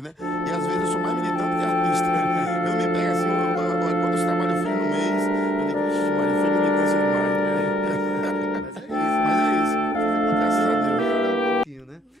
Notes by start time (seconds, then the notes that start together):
0.20 D2 F3 D4 A4 A5
1.35 G5
2.46 F3 D4 A4 F5
3.19 G5
3.55 F3 D4 A4 F5
4.64 D2 G3 D4 A#4 E5
5.73 G3 D4 A#4 D5
8.89 D2 A3 D4 A4 G5
9.94 F2 A3 D4 A4 F5
10.98 G2 A#3 E4 G4 E5
11.35 G5